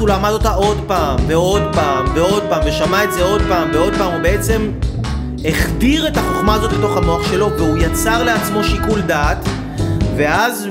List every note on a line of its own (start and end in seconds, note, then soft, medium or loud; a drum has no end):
0.00 0.35 C2 medium
0.08 snare medium
0.08 closed hi-hat medium
0.08 tambourine soft
0.40 0.60 A#1 medium
0.40 kick medium
0.40 closed hi-hat medium
0.40 tambourine medium
0.63 0.78 C#2 medium
0.63 snare medium
0.63 clap medium
0.63 closed hi-hat medium
0.63 tambourine medium
0.96 1.07 D#2 medium
0.96 1.38 G#3 medium
0.96 1.01 A3 medium
0.96 1.39 D#4 medium
0.96 1.38 F#4 medium
0.96 closed hi-hat medium
0.96 tambourine medium
1.03 1.42 B3 medium
1.09 1.18 D2 medium
1.18 1.47 D#2 medium
1.18 kick medium
1.18 snare loud
1.18 closed hi-hat medium
1.18 tambourine soft
1.52 1.71 D#2 medium
1.52 2.21 G#3 medium
1.52 2.21 B3 medium
1.52 2.21 D#4 medium
1.52 1.74 D#4 medium
1.52 2.21 G#4 medium
1.52 closed hi-hat medium
1.52 tambourine soft
1.73 2.03 F#2 medium
1.73 snare medium
1.73 clap medium
1.73 closed hi-hat medium
1.73 tambourine medium
1.77 2.12 F#4 loud
2.06 2.54 E2 medium
2.06 kick medium
2.06 closed hi-hat medium
2.06 tambourine medium
2.10 2.32 E4 medium
2.29 2.87 D#4 loud
2.29 snare medium
2.29 closed hi-hat medium
2.29 tambourine soft
2.61 2.81 D#2 medium
2.61 kick medium
2.61 closed hi-hat medium
2.61 tambourine medium
2.84 2.99 F#2 medium
2.84 3.20 F#4 medium
2.84 snare medium
2.84 clap medium
2.84 closed hi-hat medium
2.84 tambourine medium
3.16 3.27 D2 medium
3.16 4.84 E4 loud
3.16 closed hi-hat medium
3.16 tambourine medium
3.29 3.38 D#2 medium
3.39 3.68 E2 medium
3.39 3.82 G#3 medium
3.39 3.62 G#3 medium
3.39 3.62 B3 medium
3.39 3.62 C#4 medium
3.39 3.82 E4 medium
3.39 3.62 E4 medium
3.39 3.82 B4 medium
3.39 kick medium
3.39 snare loud
3.39 closed hi-hat medium
3.39 tambourine medium
3.73 4.06 G#1 medium
3.73 4.41 G#3 medium
3.73 4.42 B3 medium
3.73 4.42 C#4 medium
3.73 4.42 E4 medium
3.73 closed hi-hat medium
3.94 snare medium
3.94 clap medium
3.94 closed hi-hat medium
3.94 tambourine medium
4.27 4.37 B1 medium
4.27 kick medium
4.27 closed hi-hat medium
4.27 tambourine medium
4.39 4.49 A1 medium
4.50 4.64 G#1 medium
4.50 kick medium
4.50 snare medium
4.50 closed hi-hat medium
4.50 tambourine soft
4.66 4.80 B1 medium
4.82 kick medium
4.82 closed hi-hat medium
4.82 tambourine medium
4.94 5.04 B1 medium
5.05 5.34 C#2 medium
5.05 clap medium
5.05 tambourine medium
5.38 5.48 G#1 medium
5.38 tambourine medium
5.49 snare medium
5.59 5.88 A1 medium
5.59 6.00 E3 medium
5.59 6.00 A3 medium
5.59 6.00 C#4 medium
5.59 6.00 E4 medium
5.59 kick medium
5.59 snare loud
5.59 closed hi-hat medium
5.59 tambourine soft
5.92 closed hi-hat medium
5.92 tambourine soft
6.04 6.28 A1 medium
6.14 6.92 E3 medium
6.14 6.92 A3 medium
6.14 6.92 C#4 medium
6.14 6.91 E4 medium
6.14 6.74 F#4 medium
6.14 snare medium
6.14 clap medium
6.14 closed hi-hat medium
6.14 tambourine medium
6.47 6.57 C#2 medium
6.47 kick medium
6.47 closed hi-hat medium
6.47 tambourine medium
6.59 6.68 A1 medium
6.70 6.99 A2 medium
6.70 7.28 G#4 loud
6.70 snare medium
6.70 closed hi-hat medium
7.03 7.22 E2 medium
7.03 kick medium
7.03 closed hi-hat medium
7.03 tambourine medium
7.25 7.54 C#2 medium
7.25 7.84 A4 loud
7.25 snare medium
7.25 clap medium
7.25 closed hi-hat medium
7.25 tambourine medium
7.58 7.78 D#1 medium
7.58 7.73 E3 medium
7.58 7.73 A3 medium
7.58 7.73 C#4 medium
7.58 7.73 E4 medium
7.58 closed hi-hat medium
7.58 tambourine medium
7.80 8.09 E1 medium
7.80 8.20 E3 medium
7.80 8.21 G#3 medium
7.80 8.20 B3 medium
7.80 8.20 E4 medium
7.80 9.47 E4 medium
7.80 kick loud
7.80 snare loud
7.80 closed hi-hat medium
7.80 tambourine medium
8.14 closed hi-hat medium
8.14 tambourine soft
8.23 8.48 E1 medium
8.34 9.11 E3 medium
8.34 9.11 G#3 medium
8.34 9.11 B3 medium
8.34 9.11 E4 medium
8.34 snare medium
8.34 clap medium
8.34 closed hi-hat medium
8.34 tambourine medium
8.68 8.78 G#1 medium
8.68 kick medium
8.68 closed hi-hat medium
8.68 tambourine medium
8.79 8.89 E1 medium
8.90 9.19 E2 medium
8.90 snare loud
8.90 closed hi-hat medium
8.90 tambourine soft
9.23 9.43 B1 medium
9.23 kick medium
9.23 closed hi-hat medium
9.23 tambourine medium
9.45 9.74 G#1 medium
9.45 snare medium
9.45 clap medium
9.45 closed hi-hat medium
9.45 tambourine medium
9.78 9.98 G1 medium
9.78 9.94 E3 medium
9.78 9.94 G#3 medium
9.78 9.94 B3 medium
9.78 9.94 E4 medium
9.78 closed hi-hat medium
9.78 tambourine medium
10.00 10.29 G#1 loud
10.00 10.38 F#3 medium
10.00 10.38 G#3 medium
10.00 10.38 C4 medium
10.00 10.38 D#4 medium
10.00 kick medium
10.00 snare loud
10.00 closed hi-hat medium
10.00 tambourine soft
10.34 closed hi-hat medium
10.34 tambourine soft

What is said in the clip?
הוא למד אותה עוד פעם, ועוד פעם, ועוד פעם, ושמע את זה עוד פעם, ועוד פעם, הוא בעצם החדיר את החוכמה הזאת לתוך המוח שלו, והוא יצר לעצמו שיקול דעת, ואז